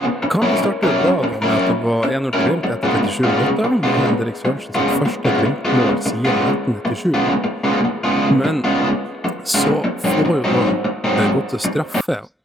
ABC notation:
X:1
M:4/4
L:1/16
Q:"Swing" 1/4=100
K:Dbmix
V:1 name="Overdriven electric guitar"
z2 [G,D_FB] z2 [G,DFB] z3 [G,DFB] z4 z [G,DFB] | z2 [D,A,CF] z2 [D,A,CF] z3 [D,A,CF] z4 z [D,A,CF] | z2 [D,A,CF] z2 [D,A,CF] z3 [D,A,CF] z4 z [D,A,CF] | z2 [D,A,CF] z2 [D,A,CF] z3 [D,A,CF] z4 z [D,A,CF] |
z2 [A,,G,=CE] z2 [A,,G,CE] z3 [A,,G,CE] z4 z [A,,G,CE] |]